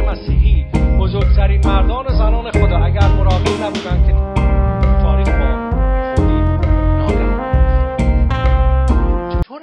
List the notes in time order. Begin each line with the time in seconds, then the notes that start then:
0.12 high conga
0.27 C2, kick, low conga
0.73 C2 A#3 C4 D#4 G4 A#4 C5, kick, closed hi-hat, low conga
1.05 A#1
1.19 C2, kick, cross-stick
1.63 A#3 C4 D#4 G4 A#4 C5, kick, closed hi-hat, high conga
2.09 C3 G#3 D#4, kick, low conga
2.54 F1 C3 G#3 D#4 F4 G#4 C5, kick, closed hi-hat, low conga
3.00 F1 C3 G#3 D#4, kick, snare
3.30 muted clean electric guitar stroke, snare
3.45 G#3 D#4 F4 G#4 C5, snare, open hi-hat
3.74 snare, high conga
3.90 C2, kick, low conga
3.95 G3
4.35 C2 A#3 C4 D#4 G4 A#4 C5, kick, closed hi-hat, low conga
4.66 A#1
4.81 C2, kick, cross-stick, high conga
5.25 A#3 C4 D#4 G4 A#4 C5, kick, closed hi-hat, high conga
5.30 A#3
5.71 C4, kick, low conga
6.17 F1 G#3 D#4 F4 G#4 C5, kick, closed hi-hat, low conga
6.47 high conga
6.59 F1 F4, kick
6.63 D#4, cross-stick, high conga
7.07 G#3 A#3 D#4 F4 G#4 C5, kick, closed hi-hat, high conga
7.39 C4
7.53 C2, kick, low conga
7.98 C2 A#3 C4 D#4 G4 A#4 C5, kick, closed hi-hat, low conga
8.29 A#1 C4
8.44 C2, kick, cross-stick, high conga
8.88 F3 A#3 C4 D#4 G4 A#4 C5, kick, closed hi-hat, high conga
9.34 kick, low conga